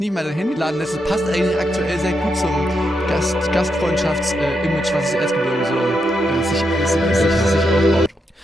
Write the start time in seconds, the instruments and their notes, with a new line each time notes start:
0.04 analog synth bass D2, string machine F#3 D4 A4
2.74 string machine B4
5.43 analog synth bass E2, string machine G3 E4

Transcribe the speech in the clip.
nicht mal dein Handy laden lässt, das passt eigentlich aktuell sehr gut zum Gast, Gastfreundschafts-Image, was das Erzgebirge so äh, sich, äh, sich, sich aufbaut.